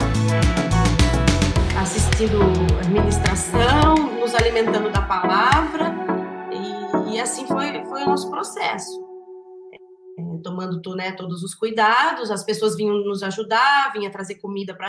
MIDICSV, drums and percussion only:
0, 0, Header, 1, 2, 480
1, 0, Start_track
1, 0, Key_signature, 3, "minor"
1, 0, Tempo, 566038
1, 1322, Time_signature, 4, 2, 24, 8
1, 10321, End_track
2, 0, Start_track
2, 0, Title_t, "Drums"
2, 4, Note_on_c, 9, 42, 65
2, 4, Note_on_c, 9, 82, 62
2, 89, Note_off_c, 9, 42, 0
2, 89, Note_off_c, 9, 82, 0
2, 123, Note_on_c, 9, 46, 76
2, 123, Note_on_c, 9, 82, 56
2, 208, Note_off_c, 9, 46, 0
2, 208, Note_off_c, 9, 82, 0
2, 241, Note_on_c, 9, 42, 71
2, 241, Note_on_c, 9, 82, 70
2, 326, Note_off_c, 9, 42, 0
2, 326, Note_off_c, 9, 82, 0
2, 360, Note_on_c, 9, 36, 115
2, 360, Note_on_c, 9, 82, 70
2, 363, Note_on_c, 9, 38, 64
2, 445, Note_off_c, 9, 36, 0
2, 445, Note_off_c, 9, 82, 0
2, 448, Note_off_c, 9, 38, 0
2, 483, Note_on_c, 9, 38, 57
2, 483, Note_on_c, 9, 42, 60
2, 483, Note_on_c, 9, 82, 55
2, 568, Note_off_c, 9, 38, 0
2, 568, Note_off_c, 9, 42, 0
2, 568, Note_off_c, 9, 82, 0
2, 604, Note_on_c, 9, 46, 76
2, 604, Note_on_c, 9, 82, 51
2, 688, Note_off_c, 9, 46, 0
2, 688, Note_off_c, 9, 82, 0
2, 723, Note_on_c, 9, 38, 78
2, 723, Note_on_c, 9, 42, 73
2, 723, Note_on_c, 9, 82, 71
2, 808, Note_off_c, 9, 38, 0
2, 808, Note_off_c, 9, 42, 0
2, 808, Note_off_c, 9, 82, 0
2, 842, Note_on_c, 9, 38, 97
2, 843, Note_on_c, 9, 36, 116
2, 843, Note_on_c, 9, 54, 93
2, 844, Note_on_c, 9, 82, 80
2, 927, Note_off_c, 9, 36, 0
2, 927, Note_off_c, 9, 38, 0
2, 928, Note_off_c, 9, 54, 0
2, 929, Note_off_c, 9, 82, 0
2, 962, Note_on_c, 9, 42, 55
2, 962, Note_on_c, 9, 82, 58
2, 1047, Note_off_c, 9, 42, 0
2, 1047, Note_off_c, 9, 82, 0
2, 1082, Note_on_c, 9, 38, 117
2, 1082, Note_on_c, 9, 46, 87
2, 1082, Note_on_c, 9, 82, 63
2, 1167, Note_off_c, 9, 38, 0
2, 1167, Note_off_c, 9, 46, 0
2, 1167, Note_off_c, 9, 82, 0
2, 1202, Note_on_c, 9, 38, 103
2, 1202, Note_on_c, 9, 42, 66
2, 1202, Note_on_c, 9, 82, 69
2, 1287, Note_off_c, 9, 38, 0
2, 1287, Note_off_c, 9, 42, 0
2, 1287, Note_off_c, 9, 82, 0
2, 1322, Note_on_c, 9, 36, 114
2, 1407, Note_off_c, 9, 36, 0
2, 1442, Note_on_c, 9, 26, 59
2, 1443, Note_on_c, 9, 42, 50
2, 1527, Note_off_c, 9, 26, 0
2, 1528, Note_off_c, 9, 42, 0
2, 1684, Note_on_c, 9, 42, 69
2, 1769, Note_off_c, 9, 42, 0
2, 1802, Note_on_c, 9, 26, 110
2, 1802, Note_on_c, 9, 36, 116
2, 1887, Note_off_c, 9, 26, 0
2, 1887, Note_off_c, 9, 36, 0
2, 1924, Note_on_c, 9, 42, 56
2, 2009, Note_off_c, 9, 42, 0
2, 2161, Note_on_c, 9, 42, 65
2, 2246, Note_off_c, 9, 42, 0
2, 2280, Note_on_c, 9, 36, 106
2, 2365, Note_off_c, 9, 36, 0
2, 2402, Note_on_c, 9, 42, 52
2, 2487, Note_off_c, 9, 42, 0
2, 2643, Note_on_c, 9, 42, 66
2, 2727, Note_off_c, 9, 42, 0
2, 2763, Note_on_c, 9, 26, 110
2, 2763, Note_on_c, 9, 36, 107
2, 2847, Note_off_c, 9, 36, 0
2, 2848, Note_off_c, 9, 26, 0
2, 2883, Note_on_c, 9, 42, 50
2, 2968, Note_off_c, 9, 42, 0
2, 3123, Note_on_c, 9, 42, 61
2, 3208, Note_off_c, 9, 42, 0
2, 3242, Note_on_c, 9, 36, 117
2, 3327, Note_off_c, 9, 36, 0
2, 3362, Note_on_c, 9, 26, 60
2, 3447, Note_off_c, 9, 26, 0
2, 3723, Note_on_c, 9, 26, 114
2, 3723, Note_on_c, 9, 36, 119
2, 3807, Note_off_c, 9, 36, 0
2, 3808, Note_off_c, 9, 26, 0
2, 4201, Note_on_c, 9, 36, 104
2, 4285, Note_off_c, 9, 36, 0
2, 4683, Note_on_c, 9, 26, 109
2, 4683, Note_on_c, 9, 36, 110
2, 4768, Note_off_c, 9, 26, 0
2, 4768, Note_off_c, 9, 36, 0
2, 10321, End_track
0, 0, End_of_file